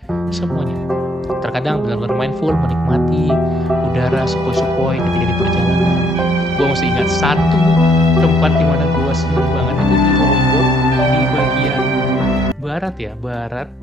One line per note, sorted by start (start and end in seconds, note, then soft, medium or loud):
0.09 2.44 F2 soft
0.50 1.14 C3 soft
0.89 1.26 G4 soft
0.89 1.26 C5 soft
1.29 1.65 G4 soft
1.29 1.65 C5 soft
1.69 2.32 G#3 soft
2.09 2.45 G4 soft
2.09 2.45 C5 soft
2.48 4.95 E2 soft
2.89 3.54 B2 soft
3.29 3.66 G4 soft
3.29 3.66 E5 soft
3.69 4.08 G4 soft
3.69 4.95 B4 medium
3.69 4.08 E5 soft
4.12 4.82 G3 soft
4.57 4.95 G4 soft
4.57 4.95 E5 soft
4.81 7.32 F3 soft
4.86 8.76 G3 soft
4.91 7.36 C4 soft
4.95 7.33 F2 soft
4.95 7.38 F4 soft
4.99 7.33 F2 soft
4.99 6.17 G#5 medium
5.40 5.78 G3 soft
5.80 6.43 G3 soft
6.19 6.82 C5 soft
6.19 7.37 G5 medium
6.59 7.22 G4 soft
6.99 7.38 G3 soft
7.19 9.71 E3 soft
7.24 9.73 B3 soft
7.28 9.76 E4 soft
7.33 9.72 G4 soft
7.37 9.73 E2 soft
7.37 8.53 E5 medium
7.77 8.39 B3 soft
8.16 8.79 G4 soft
8.55 9.77 B4 medium
8.55 9.20 E5 soft
8.94 9.60 B4 soft
9.37 9.77 G4 soft
9.59 12.01 C3 soft
9.64 12.52 C4 soft
9.69 12.19 D4 soft
9.73 12.21 G4 soft
9.73 10.95 A5 medium
9.78 12.16 C2 soft
9.78 12.52 C3 soft
10.19 10.82 C4 soft
10.59 11.22 G4 soft
10.97 11.63 D5 soft
10.97 12.19 G5 medium
11.38 12.03 C5 soft
11.78 12.19 G4 soft
12.02 12.52 C3 soft
12.07 12.52 B3 soft
12.11 12.52 E4 soft
12.16 12.52 A4 soft
12.16 12.52 E5 medium
12.20 12.52 C2 soft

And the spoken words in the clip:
Semuanya. Terkadang benar-benar mindful, menikmati udara sepoi-sepoi ketika di perjalanan. Gue masih ingat satu tempat di mana gue seneng banget itu di Lombok, di bagian barat ya, barat